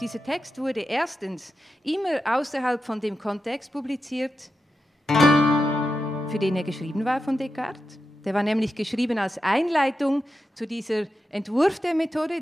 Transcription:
0.00 3.83 D5 medium
0.00 3.84 D5 medium
0.00 0.10 E5 loud
5.09 8.68 D3 medium
5.15 8.73 A3 medium
5.20 8.78 D4 medium
5.20 8.75 D5 medium
5.20 8.77 D5 medium

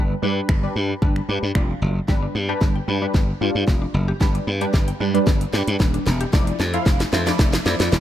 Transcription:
0.00 0.13 G1 loud
0.00 0.15 G3 medium
0.00 0.15 D4 medium
0.00 0.15 B4 medium
0.22 0.40 G2 loud
0.22 0.51 G3 medium
0.22 0.51 D4 medium
0.22 0.51 B4 medium
0.49 0.66 G1 medium
0.49 finger snap loud
0.49 kick loud
0.63 0.91 G3 medium
0.63 0.91 D4 medium
0.63 0.91 B4 loud
0.76 0.93 G2 loud
1.02 1.19 G1 medium
1.02 1.21 G3 medium
1.02 1.21 D4 medium
1.02 1.22 B4 loud
1.02 kick loud
1.16 finger snap medium
1.28 1.38 G2 medium
1.28 1.48 G3 medium
1.28 1.48 D4 medium
1.28 1.48 B4 medium
1.43 1.51 G2 medium
1.55 1.72 F1 medium
1.55 1.93 G3 medium
1.55 1.93 D4 medium
1.55 1.94 F4 medium
1.55 finger snap loud
1.55 kick loud
1.82 1.99 F#1 medium
2.08 2.26 G1 loud
2.08 2.36 G3 medium
2.08 2.19 G3 medium
2.08 2.37 D4 medium
2.08 2.37 B4 medium
2.08 kick loud
2.08 snare medium
2.08 riser medium
2.22 2.32 D4 medium
2.35 2.52 G2 loud
2.35 2.46 B3 medium
2.49 2.77 G3 medium
2.49 2.77 D4 medium
2.49 2.58 G4 loud
2.49 2.77 B4 medium
2.61 2.79 G1 loud
2.61 2.72 D4 medium
2.61 kick loud
2.61 snare medium
2.76 2.85 G5 medium
2.88 3.05 G2 medium
2.88 2.98 G3 medium
2.88 2.99 G3 medium
2.88 2.98 D4 medium
2.88 2.98 B4 medium
3.02 3.30 G3 medium
3.02 3.30 D4 medium
3.02 3.11 D4 medium
3.02 3.30 B4 medium
3.14 3.32 G1 medium
3.14 3.25 B3 medium
3.14 kick loud
3.14 snare medium
3.41 3.50 G2 medium
3.41 3.97 G3 medium
3.41 3.98 D4 medium
3.41 3.98 F4 medium
3.55 3.63 G2 medium
3.68 3.85 F1 medium
3.68 kick loud
3.68 snare medium
3.82 3.91 D4 medium
3.94 4.11 F#1 loud
3.94 4.05 B3 medium
4.08 4.18 G4 medium
4.21 4.38 G1 loud
4.21 4.49 G3 medium
4.21 4.31 G3 medium
4.21 4.49 D4 medium
4.21 4.49 B4 medium
4.21 kick loud
4.21 snare medium
4.35 4.44 D4 medium
4.35 closed hi-hat soft
4.47 4.64 G2 medium
4.47 4.58 B3 medium
4.61 4.89 G3 medium
4.61 4.89 D4 medium
4.61 4.71 G4 medium
4.61 4.90 B4 loud
4.61 closed hi-hat medium
4.74 4.91 G1 medium
4.74 4.84 D4 medium
4.74 kick loud
4.74 snare medium
4.88 4.97 G5 medium
4.88 closed hi-hat medium
5.00 5.18 G2 medium
5.00 5.10 G3 medium
5.00 5.11 G3 medium
5.00 5.10 D4 medium
5.00 5.10 B4 medium
5.14 5.42 G3 medium
5.14 5.43 D4 medium
5.14 5.24 D4 medium
5.14 5.43 B4 medium
5.14 closed hi-hat medium
5.27 5.44 G1 loud
5.27 5.38 B3 medium
5.27 kick loud
5.27 snare medium
5.41 closed hi-hat medium
5.53 5.63 G2 loud
5.53 6.10 G3 medium
5.53 6.10 D4 medium
5.53 6.10 B4 medium
5.53 snare medium
5.67 5.76 G2 loud
5.67 closed hi-hat medium
5.80 5.97 D#1 loud
5.80 kick loud
5.80 snare medium
5.94 6.03 D4 medium
5.94 closed hi-hat medium
6.07 6.24 E1 medium
6.07 6.17 B3 medium
6.07 snare medium
6.21 6.30 G4 loud
6.21 closed hi-hat medium
6.33 6.50 F1 loud
6.33 6.61 F3 medium
6.33 6.44 F3 medium
6.33 6.61 E4 medium
6.33 6.62 D5 medium
6.33 kick loud
6.33 snare medium
6.47 6.57 D4 medium
6.47 closed hi-hat medium
6.60 6.77 F2 loud
6.60 6.70 A3 medium
6.60 snare loud
6.74 7.02 F3 medium
6.74 6.83 E4 loud
6.74 7.02 E4 medium
6.74 7.02 F5 loud
6.74 closed hi-hat medium
6.86 7.03 F1 medium
6.86 6.97 D4 medium
6.86 kick loud
6.86 snare loud
7.00 7.10 F4 medium
7.00 snare loud
7.00 closed hi-hat medium
7.13 7.30 F2 loud
7.13 7.23 F3 medium
7.13 7.23 E4 medium
7.13 7.23 C5 medium
7.13 snare loud
7.27 7.55 F3 medium
7.27 7.36 D4 medium
7.27 7.55 E4 medium
7.27 7.55 D5 loud
7.27 snare loud
7.27 closed hi-hat medium
7.39 7.56 F1 medium
7.39 7.50 A3 medium
7.39 kick loud
7.39 snare loud
7.53 snare loud
7.53 closed hi-hat medium
7.66 7.75 F2 loud
7.66 8.00 F3 medium
7.66 8.00 E4 medium
7.66 8.00 D5 loud
7.66 snare loud
7.80 7.88 F2 medium
7.80 snare loud
7.80 closed hi-hat medium
7.92 8.00 D#1 medium
7.92 snare loud

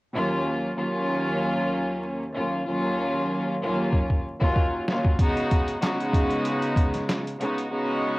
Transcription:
0.13 0.72 D#2 loud
0.13 0.72 F#3 medium
0.13 0.72 A#3 medium
0.13 0.73 C#4 medium
0.13 0.73 F4 loud
0.76 2.23 D#2 medium
0.76 2.23 F#3 medium
0.76 2.23 A#3 medium
0.76 2.23 C#4 loud
0.76 2.24 F4 loud
2.34 2.64 D#2 medium
2.34 2.64 F#3 medium
2.34 2.64 A#3 medium
2.34 2.64 C#4 medium
2.34 2.64 F4 medium
2.66 3.54 D#2 medium
2.66 3.54 F#3 medium
2.66 3.54 A#3 medium
2.66 3.54 C#4 medium
2.66 3.55 F4 loud
3.62 4.20 D#2 loud
3.62 4.20 F#3 medium
3.62 4.21 A#3 medium
3.62 4.21 C#4 medium
3.62 4.21 F4 loud
3.93 kick medium
4.10 kick medium
4.40 4.83 D#2 medium
4.40 4.83 F#3 medium
4.40 4.84 A#3 medium
4.40 4.84 C#4 medium
4.40 4.84 F4 loud
4.40 kick medium
4.56 kick medium
4.88 5.18 D#2 medium
4.88 5.18 F#3 medium
4.88 5.18 A#3 medium
4.88 5.18 C#4 medium
4.88 5.18 F4 medium
4.88 snare loud
5.05 kick medium
5.19 5.78 C#3 loud
5.19 5.78 G#3 medium
5.19 5.78 B3 medium
5.19 5.78 D#4 medium
5.19 5.79 F#4 loud
5.19 kick loud
5.19 closed hi-hat medium
5.37 closed hi-hat soft
5.51 kick medium
5.51 closed hi-hat medium
5.68 closed hi-hat medium
5.80 7.28 C#3 loud
5.80 7.28 G#3 loud
5.80 7.28 B3 loud
5.80 7.28 D#4 loud
5.80 7.28 F#4 loud
5.80 snare loud
5.80 clap medium
5.80 closed hi-hat loud
6.00 closed hi-hat medium
6.13 kick medium
6.13 closed hi-hat medium
6.30 closed hi-hat medium
6.45 closed hi-hat medium
6.62 closed hi-hat medium
6.76 kick medium
6.76 closed hi-hat medium
6.94 snare soft
6.94 closed hi-hat medium
7.09 snare loud
7.09 clap medium
7.09 closed hi-hat medium
7.27 closed hi-hat medium
7.39 7.68 C#3 medium
7.39 7.69 G#3 medium
7.39 7.69 B3 medium
7.39 7.69 D#4 medium
7.39 7.70 F#4 medium
7.39 closed hi-hat medium
7.58 closed hi-hat medium
7.70 8.19 C#3 loud
7.70 8.19 G#3 loud
7.70 8.19 B3 medium
7.70 8.19 D#4 medium
7.70 8.19 F#4 loud

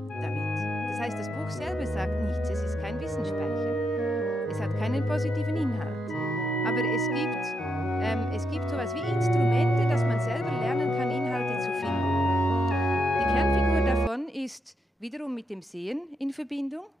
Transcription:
0.10 1.32 G#2 medium
0.10 0.36 B2 medium
0.10 1.09 G#5 medium
0.35 0.61 D#3 soft
0.60 0.84 G#3 soft
0.82 1.09 B3 soft
1.08 1.33 G#3 soft
1.08 1.60 E5 medium
1.32 1.57 D#3 soft
1.55 2.77 D#2 medium
1.55 1.83 B2 soft
1.55 2.97 B4 medium
1.55 2.55 D#5 medium
1.82 2.06 D#3 medium
2.05 2.31 G#3 soft
2.29 2.53 B3 soft
2.51 2.78 G#3 soft
2.51 3.01 C#5 medium
2.76 3.01 D#3 soft
3.01 4.21 G2 medium
3.01 3.26 D#3 medium
3.01 4.46 A#4 medium
3.01 4.00 D#5 medium
3.24 3.50 G3 medium
3.49 3.75 A#3 soft
3.73 3.99 D#4 medium
3.98 4.23 A#3 medium
3.98 4.48 C#5 medium
4.21 4.46 G3 medium
4.45 5.83 G#2 medium
4.45 4.74 D#3 medium
4.45 4.98 G#4 medium
4.45 6.09 B4 medium
4.72 5.01 G#3 medium
4.97 5.28 B3 soft
4.97 5.53 B4 medium
5.27 5.57 D#4 soft
5.54 5.85 B3 medium
5.54 6.10 G#4 medium
5.84 6.11 G#3 soft
6.08 7.34 B2 medium
6.08 6.39 D#3 medium
6.08 7.40 D#4 medium
6.08 7.13 B5 medium
6.38 6.65 F#3 medium
6.64 6.89 B3 medium
6.87 7.12 D#4 medium
7.11 7.36 B3 medium
7.11 7.60 G#5 medium
7.34 7.61 F#3 medium
7.57 8.78 F#2 medium
7.57 7.84 D#3 medium
7.57 11.50 F#4 medium
7.57 8.38 F#5 medium
7.83 8.08 F#3 medium
8.07 8.33 B3 medium
8.31 8.55 D#4 medium
8.54 8.79 B3 medium
8.54 9.05 E5 medium
8.77 9.00 F#3 medium
9.00 10.18 A#2 medium
9.00 9.25 C#3 medium
9.00 9.95 F#5 loud
9.24 9.48 F#3 medium
9.46 9.71 A#3 medium
9.69 9.93 C#4 medium
9.92 10.19 A#3 medium
9.92 10.43 E5 medium
10.18 10.39 F#3 medium
10.40 11.58 B2 medium
10.40 10.65 D#3 medium
10.40 11.37 F#5 medium
10.63 10.89 F#3 medium
10.87 11.13 B3 medium
11.11 11.35 D#4 medium
11.34 11.58 B3 medium
11.34 11.81 G#5 loud
11.57 11.79 F#3 medium
11.80 12.94 F#2 medium
11.80 12.05 A#2 medium
11.80 13.18 F#4 medium
11.80 12.73 A#5 loud
12.04 12.28 C#3 medium
12.27 12.52 F#3 medium
12.50 12.74 A#3 medium
12.71 12.97 F#3 medium
12.71 14.07 G#5 loud
12.96 13.21 C#3 medium
13.16 14.07 C#2 medium
13.16 13.42 A#2 medium
13.16 14.07 C#5 loud
13.41 13.64 C#3 medium
13.63 13.86 F#3 medium
13.84 14.07 A#3 medium

